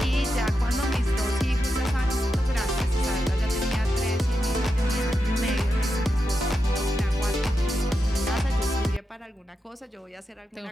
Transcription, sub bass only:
0.00 0.10 G1 loud
0.13 0.45 G1 loud
0.48 0.80 C2 loud
0.82 1.03 C2 loud
1.06 1.38 C2 medium
1.41 1.73 C2 loud
1.75 1.96 C2 loud
1.99 2.31 C2 medium
2.34 2.66 F1 loud
2.69 2.90 F1 loud
2.92 3.24 F1 medium
3.27 3.59 F1 medium
3.62 3.83 F1 loud
3.85 4.17 F2 medium
4.20 4.52 A1 loud
4.55 4.76 A1 loud
4.78 5.10 A1 loud
5.13 5.45 A1 medium
5.48 5.69 A1 loud
5.71 6.04 A1 loud
6.06 6.38 G1 loud
6.41 6.62 G1 loud
6.64 6.97 G1 medium
6.99 7.31 G1 loud
7.34 7.55 G1 loud
7.57 7.90 G1 loud
7.92 8.24 C2 loud
8.27 8.48 C2 loud
8.50 8.82 C2 loud
8.85 8.96 C2 loud

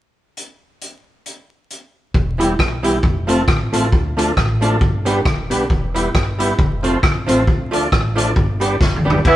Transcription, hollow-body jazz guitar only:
2.38 2.52 E3 medium
2.38 2.52 B3 medium
2.38 2.52 E4 medium
2.38 2.52 G4 medium
2.83 2.96 E3 medium
2.83 2.96 B3 medium
2.83 2.97 E4 medium
2.83 2.97 G4 medium
3.27 3.41 F3 medium
3.27 3.41 A3 medium
3.27 3.41 C4 loud
3.27 3.41 F4 medium
3.73 3.86 F3 medium
3.73 3.86 A3 medium
3.73 3.86 C4 medium
3.73 3.86 F4 medium
4.17 4.30 F3 medium
4.17 4.30 A3 medium
4.17 4.30 D4 medium
4.17 4.31 F4 medium
4.61 4.74 F3 medium
4.61 4.74 A3 medium
4.61 4.75 D4 medium
4.61 4.75 F4 medium
5.05 5.19 G3 loud
5.05 5.19 B3 loud
5.05 5.19 D4 medium
5.05 5.19 G4 loud
5.51 5.63 G3 medium
5.51 5.64 B3 medium
5.51 5.64 D4 medium
5.51 5.64 G4 medium
5.94 6.08 G3 medium
5.94 6.08 B3 medium
5.94 6.08 E4 medium
5.94 6.08 G4 medium
6.39 6.52 G3 medium
6.39 6.52 B3 medium
6.39 6.53 E4 medium
6.39 6.53 G4 loud
6.83 6.96 F3 medium
6.83 6.97 A3 medium
6.83 6.97 C4 medium
6.83 6.97 F4 medium
7.27 7.40 F3 medium
7.27 7.41 A3 medium
7.27 7.41 C4 medium
7.27 7.41 F4 medium
7.71 7.85 F3 medium
7.71 7.85 A3 medium
7.71 7.85 D4 medium
7.71 7.85 F4 medium
8.15 8.29 F3 medium
8.15 8.29 A3 medium
8.15 8.30 D4 loud
8.15 8.30 F4 loud
8.60 8.74 G3 medium
8.60 8.74 B3 medium
8.60 8.74 D4 medium
8.60 8.75 G4 medium
9.05 9.18 G3 medium
9.05 9.19 B3 medium
9.05 9.19 D4 medium
9.05 9.19 G4 medium

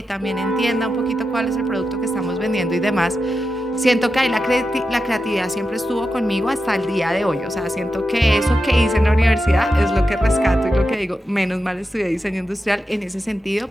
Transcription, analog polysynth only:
0.22 4.18 C4 medium
0.22 4.18 A4 medium
0.22 4.18 B4 medium
4.22 8.18 E4 medium
4.22 8.18 G4 medium
4.22 8.18 B4 medium
8.22 8.97 D4 medium
8.22 8.97 F4 medium
8.22 8.97 C5 loud
9.47 10.03 D4 medium
9.47 10.03 F4 medium
9.47 10.03 C5 medium
10.22 10.94 C4 medium
10.22 10.94 G4 medium
10.22 10.94 A4 medium

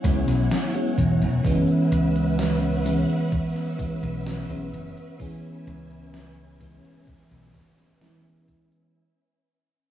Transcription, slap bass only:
0.04 0.24 C#2 medium
0.28 0.47 B1 loud
0.98 1.18 E1 medium
1.21 1.41 E1 medium
1.45 1.65 F#1 medium
1.92 3.03 C#2 medium
4.03 4.42 B1 medium
4.50 4.69 B1 medium
4.73 4.93 F#1 medium
5.67 6.78 C#2 medium
7.31 7.51 B1 medium

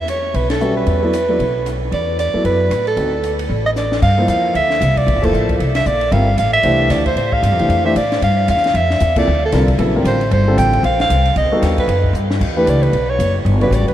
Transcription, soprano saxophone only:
0.09 0.37 C#5 medium
0.36 0.50 B4 medium
0.51 0.75 A4 medium
0.77 1.78 B4 medium
1.93 2.17 D5 medium
2.19 2.43 D5 medium
2.46 2.84 B4 medium
2.88 3.36 A4 medium
3.66 3.71 D#5 medium
3.77 4.01 D5 medium
4.03 4.27 F5 loud
4.30 4.54 F5 medium
4.56 4.99 E5 medium
4.98 5.26 D5 medium
5.25 5.50 A4 medium
5.76 5.88 E5 loud
5.87 6.14 D5 loud
6.12 6.38 F5 medium
6.39 6.53 F5 loud
6.53 6.93 E5 loud
6.91 7.06 D5 loud
7.07 7.17 C5 medium
7.17 7.35 C5 medium
7.33 7.85 F5 loud
7.86 7.95 E5 loud
7.97 8.21 D5 medium
8.24 8.47 F5 loud
8.50 8.78 F5 loud
8.76 9.17 E5 medium
9.18 9.42 D5 medium
9.46 9.68 A4 medium
10.07 10.31 C5 medium
10.33 10.57 C5 medium
10.58 10.82 G5 loud
10.85 10.99 F5 medium
11.01 11.35 F5 loud
11.38 11.61 D#5 medium
11.80 12.13 B4 medium
12.57 12.71 B4 medium
12.69 12.85 D5 medium
12.83 13.11 B4 medium
13.10 13.36 C#5 loud
13.63 13.76 B4 medium
13.75 13.88 D5 medium
13.88 13.94 B4 medium

